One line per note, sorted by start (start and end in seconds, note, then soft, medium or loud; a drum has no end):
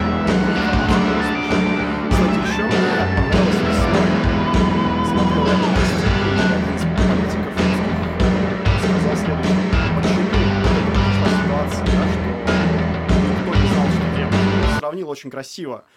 0.00 0.15 E1 medium
0.00 0.54 E3 medium
0.00 0.55 G#3 medium
0.00 0.55 B3 loud
0.00 0.56 E4 loud
0.00 0.27 E5 loud
0.26 0.45 C#2 loud
0.26 snare loud
0.26 crash medium
0.30 0.58 F#5 loud
0.56 0.76 D2 loud
0.56 2.68 D3 medium
0.56 2.68 A3 loud
0.56 2.69 D4 loud
0.60 2.70 F#4 loud
0.73 kick loud
0.88 1.27 D2 loud
0.88 1.03 D5 loud
0.88 kick loud
0.88 snare loud
0.88 crash medium
1.04 1.18 E5 loud
1.20 1.34 A5 medium
1.35 1.49 D6 loud
1.50 1.69 D2 loud
1.50 1.79 D6 loud
1.50 snare loud
1.50 crash medium
1.80 1.99 D2 loud
2.10 2.30 D2 loud
2.10 2.25 D5 loud
2.10 kick loud
2.10 snare loud
2.10 crash medium
2.29 2.41 E5 loud
2.40 2.59 D2 medium
2.45 3.31 A5 loud
2.69 2.89 B2 loud
2.69 2.99 D3 medium
2.69 3.00 A3 medium
2.69 snare loud
2.69 crash medium
2.74 3.01 D4 medium
2.74 3.01 F#4 loud
2.99 3.19 F#2 medium
3.17 kick loud
3.32 3.51 E1 loud
3.32 5.43 E3 loud
3.32 5.43 G#3 medium
3.32 5.44 B3 medium
3.32 5.44 E4 loud
3.32 kick loud
3.32 snare loud
3.32 crash medium
3.63 3.82 E1 medium
3.63 3.78 E5 loud
3.78 3.96 D5 loud
3.78 kick medium
3.93 4.12 E1 medium
3.93 5.73 B4 loud
3.93 snare loud
3.93 crash medium
4.24 4.43 E1 loud
4.24 kick medium
4.53 4.73 E1 loud
4.53 kick loud
4.53 snare loud
4.53 crash medium
4.85 5.04 E1 medium
5.14 5.53 E1 loud
5.14 snare medium
5.45 5.75 G#3 medium
5.45 5.74 B3 medium
5.45 5.73 E4 medium
5.45 snare loud
5.50 5.74 E3 medium
5.61 snare loud
5.74 5.89 E1 medium
5.74 5.89 E2 medium
5.74 5.89 E3 loud
5.74 kick loud
5.74 snare loud
5.74 crash loud
5.74 crash medium
5.90 6.04 E1 medium
5.90 6.04 E2 medium
6.05 6.34 G1 medium
6.05 6.34 G2 medium
6.05 6.35 G3 loud
6.05 kick loud
6.35 6.50 D2 medium
6.35 6.50 D3 medium
6.35 6.50 D4 loud
6.35 snare loud
6.35 crash medium
6.52 6.80 E1 medium
6.52 6.76 E2 medium
6.81 6.95 E1 medium
6.81 6.95 E2 medium
6.96 muted overdriven electric guitar stroke medium
6.96 muted picked electric bass stroke soft
6.96 kick loud
6.96 snare loud
6.96 crash medium
7.11 7.40 E1 medium
7.11 7.36 E2 medium
7.56 7.71 E1 loud
7.56 7.72 E2 medium
7.56 7.72 E3 loud
7.56 snare loud
7.56 crash medium
7.73 7.87 E1 medium
7.73 7.89 E2 medium
7.88 8.01 E1 medium
7.88 8.02 E2 medium
8.02 8.17 E1 medium
8.02 8.19 E2 medium
8.20 8.48 E1 medium
8.20 8.44 E2 medium
8.20 kick loud
8.20 snare loud
8.20 crash medium
8.50 muted picked electric bass stroke soft
8.50 muted overdriven electric guitar stroke medium
8.65 8.79 G1 loud
8.65 8.79 G2 loud
8.65 8.80 G3 loud
8.65 kick loud
8.80 8.94 E1 medium
8.80 8.95 E2 medium
8.80 snare loud
8.80 crash medium
8.95 9.09 E1 medium
8.95 9.11 E2 medium
9.10 9.24 E1 medium
9.10 9.24 E2 medium
9.25 9.54 E1 medium
9.25 9.50 E2 medium
9.43 snare loud
9.43 crash medium
9.72 9.85 E1 loud
9.72 9.86 E2 medium
9.72 9.87 E3 loud
9.72 kick loud
9.86 10.15 E1 medium
9.86 10.11 E2 medium
10.03 snare loud
10.03 crash medium
10.33 10.61 G1 loud
10.33 10.62 G2 medium
10.33 10.63 G3 loud
10.33 kick loud
10.64 10.78 E1 loud
10.64 10.78 E2 medium
10.64 10.79 E3 loud
10.64 kick loud
10.64 snare loud
10.64 crash medium
10.80 10.94 E1 medium
10.80 10.95 E2 medium
10.94 11.23 G1 medium
10.94 11.24 G2 loud
10.94 11.25 G3 loud
10.94 kick loud
11.25 11.39 D2 loud
11.25 11.39 D3 medium
11.25 11.39 D4 loud
11.25 snare loud
11.25 crash medium
11.40 11.68 E1 medium
11.40 11.64 E2 medium
11.71 11.85 E1 medium
11.71 11.86 E2 medium
11.86 muted picked electric bass stroke soft
11.86 muted overdriven electric guitar stroke medium
11.86 kick loud
11.86 snare loud
11.86 crash medium
12.01 12.30 E1 medium
12.01 12.26 E2 medium
12.45 12.60 E1 loud
12.45 12.62 E2 medium
12.45 12.62 E3 loud
12.45 snare loud
12.45 crash medium
12.61 12.76 E1 medium
12.61 12.77 E2 medium
12.77 12.91 E1 medium
12.77 12.93 E2 medium
12.93 13.07 E1 medium
12.93 13.07 E2 medium
13.08 13.37 E1 medium
13.08 13.33 E2 medium
13.08 kick loud
13.08 snare loud
13.08 crash medium
13.38 muted picked electric bass stroke soft
13.38 muted overdriven electric guitar stroke medium
13.53 13.67 G1 loud
13.53 13.68 G2 medium
13.53 13.69 G3 loud
13.53 kick loud
13.68 13.83 E1 medium
13.68 13.85 E2 medium
13.68 snare loud
13.68 crash medium
13.85 13.97 E1 medium
13.85 14.00 E2 medium
13.98 14.13 E1 medium
13.98 14.15 E2 medium
14.14 14.28 E1 medium
14.14 14.31 E2 medium
14.29 14.58 G1 medium
14.29 14.61 G2 medium
14.29 crash medium
14.33 14.62 G3 loud
14.33 snare loud
14.62 14.74 D2 medium
14.62 14.77 D3 medium
14.62 14.77 D4 loud
14.62 kick loud
14.75 14.79 B1 loud